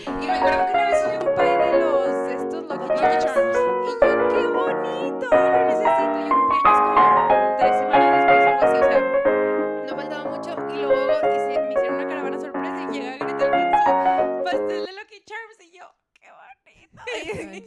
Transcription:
0.07 F#2 A#3
0.29 F#5
0.42 C#3 A#3 F#4 C#5 F#5 A#5
0.60 F#5
0.74 C#2 F5
0.92 D#5
1.05 C1 C2
1.26 C#5
1.39 C#2 F3 B4 C#5 F5
1.59 D#5
1.71 C#3 B3 F4 G#4 C#5
1.92 F#4 A#4 C#5
2.06 F#2 A#3
2.39 C#3 A#3 F#4
2.70 D#2 F#3
2.90 D#5
3.01 F#3 A#3 F#4 A#4 D#5 F#5
3.23 D#5
3.35 A#2 C#5
3.55 B4
3.67 F#3 A#3 F#4
3.87 A#4
4.02 A#2 D4 G#4 A#4 D5
4.19 B4
4.34 G#3 A#3 D4 F4 A#4
4.54 D#4 F#4 A#4
4.67 D#2 F#3
5.01 F#3 A#3 C#4
5.32 F#2 F#4 A#4 D#5
5.52 A#4 D#5 F#5
5.67 F#3 A#3 D#4
5.85 E5 G5 A#5
5.98 G2 A#3
6.30 E3 A#3 C#4 C6
6.50 C#6
6.64 G#1 G#2 G#5 C6 D#6
6.97 D#1 D#2 F#5 G#5 C6
7.17 A#5
7.29 F#3 G#3 C4 C5 D#5 G#5
7.61 G#1 G#2 C5 D#5 F#5
7.93 C#3 F4 C#5 F5 G#5
8.13 F5
8.27 F3 G#3 C#4 G#4 C#5 F5
8.47 G#5
8.62 F#2 A#3 F#4 A#4 D#5
8.82 C#5
8.95 F#3 A#3 C#4 C5
9.14 C#5
9.25 G#2 C4 D#4 G#4 C5
9.58 D#3 G#3
9.91 D#2
10.25 A1 A2
10.57 C#2
10.77 G#4
10.89 C#3 G#3 C5
11.09 D#5
11.22 G#2 G#4 C#5 F5
11.55 C#3 G#3 D#5
11.76 F#4 A#4 C#5
11.89 F#2
12.21 C#3 F#3 A#3
12.54 F#2
12.88 C#3 A3 C#4
13.21 C#2
13.41 C#5
13.53 F3 G#3 C#4 F5
13.73 G#5
13.86 F#2 C#5 F#5 A#5
14.06 F#5
14.18 F#3 A#3 C#4 F#4 A#4 D#5
14.39 C#5
14.52 G#2 D#4 G#4 C5

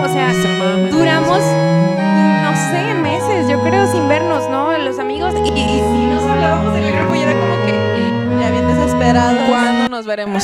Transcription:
Already playing: D#3 F#4 F#5
0.26 F3 D#5
0.60 F#3 C#5
0.94 C#3 E4 C#5 G#5
1.29 D#3
1.63 E3
1.80 F#3
1.97 G3 D#4 D#5 G5
2.33 D#3
2.51 C#4
2.68 C#3 D#4
2.86 E4
3.03 G#2 D#4 B4 G#5
3.11 F#5
3.19 C#4 G#5
3.39 B3
3.57 A#3
3.74 B3
3.93 C#4
4.10 D#4
4.64 E4
4.82 F#4
4.99 G#4
5.17 D#2 G#4 B4
5.52 G#3
5.87 A#3
6.04 B3
6.22 E2 C#4 C#5
6.56 G#3
6.74 F#2
6.91 G#2 F#3
7.08 B2
7.25 A#2 G3 A#4
7.60 G#3
7.77 G#2
7.94 G2 A#3
8.11 A#2
8.28 G#2 B3 B4 D#5
8.45 F#2
8.62 E2
8.79 D#2
8.96 E2
9.12 F#2
9.30 A#3 A#4 F5
9.63 D#5 F#5

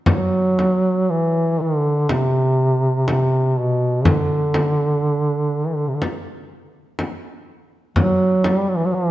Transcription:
0.06 F#3, frame drum
0.59 frame drum
1.10 E3
1.61 D3
2.09 C3, frame drum
3.08 C3, frame drum
3.59 B2
4.05 D3, frame drum
4.54 frame drum
5.67 E3
5.76 D3
5.88 C3
5.94 D3
6.02 frame drum
6.99 frame drum
7.96 F#3, frame drum
8.44 frame drum
8.58 G3
8.69 F#3
8.76 E3
8.86 F#3
8.95 E3

